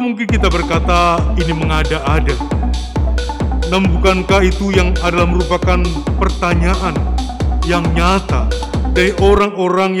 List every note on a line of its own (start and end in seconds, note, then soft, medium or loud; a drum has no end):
0.29 kick loud
0.40 0.47 B3 medium
0.51 0.58 F#4 medium
0.51 open hi-hat loud
0.63 0.69 D4 medium
0.73 kick loud
0.85 0.89 B3 medium
0.96 open hi-hat medium
1.18 1.28 D4 medium
1.18 kick loud
1.29 1.36 A3 medium
1.40 1.47 B4 medium
1.40 open hi-hat loud
1.52 1.58 D4 medium
1.62 kick loud
1.74 1.78 C4 medium
1.85 1.92 B4 medium
1.85 open hi-hat medium
2.07 kick loud
2.18 2.25 B3 medium
2.29 2.36 F#4 medium
2.29 open hi-hat loud
2.40 2.47 D4 medium
2.51 kick loud
2.63 2.67 B3 medium
2.74 open hi-hat medium
2.96 3.06 D4 medium
2.96 kick loud
3.07 3.14 A3 medium
3.18 3.25 B4 medium
3.18 open hi-hat loud
3.29 3.36 D4 medium
3.40 kick loud
3.52 3.56 C4 medium
3.62 3.69 B4 medium
3.62 open hi-hat medium
3.85 kick loud
3.96 4.03 B3 medium
4.07 4.14 F#4 medium
4.07 open hi-hat loud
4.18 4.25 D4 medium
4.29 kick loud
4.40 4.44 B3 medium
4.51 open hi-hat medium
4.74 4.84 D4 medium
4.74 kick loud
4.85 4.92 A3 medium
4.96 5.03 B4 medium
4.96 open hi-hat loud
5.07 5.14 D4 medium
5.18 kick loud
5.29 5.33 C4 medium
5.40 5.47 B4 medium
5.40 open hi-hat medium
5.62 kick loud
5.74 5.81 B3 medium
5.85 5.92 F#4 medium
5.85 open hi-hat loud
5.96 6.03 D4 medium
6.07 kick loud
6.18 6.22 B3 medium
6.29 open hi-hat medium
6.51 6.62 D4 medium
6.51 kick loud
6.63 6.69 A3 medium
6.74 6.81 F#4 medium
6.74 open hi-hat loud
6.85 6.92 B3 medium
6.96 kick loud
7.07 7.14 B3 medium
7.18 7.22 C4 medium
7.18 open hi-hat medium
7.29 7.36 B3 medium
7.40 kick loud
7.40 closed hi-hat medium
7.52 7.58 B3 medium
7.62 7.69 F#4 medium
7.62 open hi-hat loud
7.74 7.81 D4 medium
7.74 closed hi-hat medium
7.85 kick loud
7.85 closed hi-hat medium
7.96 8.00 B3 medium
8.07 open hi-hat medium
8.18 closed hi-hat medium
8.29 8.40 D4 medium
8.29 kick loud
8.29 closed hi-hat medium
8.40 8.47 A3 medium
8.51 8.58 B4 medium
8.51 open hi-hat loud
8.63 8.69 D4 medium
8.63 closed hi-hat medium
8.74 kick loud
8.74 closed hi-hat medium
8.85 8.89 C4 medium
8.96 9.03 B4 medium
8.96 open hi-hat medium
9.07 closed hi-hat medium
9.18 kick loud
9.18 closed hi-hat medium
9.29 9.36 B3 medium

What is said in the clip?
mungkin kita berkata ini mengada-ada. Namun bukankah itu yang adalah merupakan pertanyaan yang nyata dari orang-orang